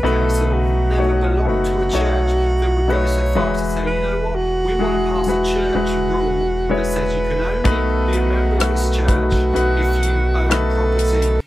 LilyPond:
<<
  \new Staff \with { instrumentName = "Alto saxophone" } { \time 4/4 \key b \mixolydian \tempo 4 = 63 a'8 fis'4 fis'4. cis''8 r8 | b'8 fis'4 fis'4. b'4 | a'8 fis'8 r8 fis'4. a'4 | }
  \new Staff \with { instrumentName = "Grand piano" } { \time 4/4 \key b \mixolydian <a dis' fis' b'>4 <a dis' fis' cis''>8 <a dis' fis' b'>8 <a dis' fis' cis''>4 <a dis' fis' b'>8 <gis e' fis' b'>8~ | <gis e' fis' b'>4 <gis e' fis' gis'>8 <gis e' fis' b'>8 <gis e' fis' b'>4 <gis e' fis' cis''>4 | <a dis' fis' b'>4 <a dis' fis' b'>8 <a dis' fis' b'>8 <a dis' fis' b'>4 <a dis' fis' b'>4 | }
  \new Staff \with { instrumentName = "Grand piano" } { \clef bass \time 4/4 \key b \mixolydian b,4. r2 e8~ | e4 r2. | b,4. r2 r8 | }
  \new Staff \with { instrumentName = "Harmonium" } { \time 4/4 \key b \mixolydian r1 | r1 | <dis a b fis'>1 | }
  \new Staff \with { instrumentName = "Sub bass" } { \clef bass \time 4/4 \key b \mixolydian b,,4. fis,,8 b,,4. e,,8~ | e,,2 e,,2 | b,,2 b,,2 | }
  \new DrumStaff \with { instrumentName = "Drums" } \drummode { \time 4/4 r4 r4 r4 r4 | r4 r4 r4 r4 | <hh bd>8 hh8 <hh ss>8 <hh bd>16 bd16 hh8 hh8 <hh ss>8 hh16 hh16 | }
>>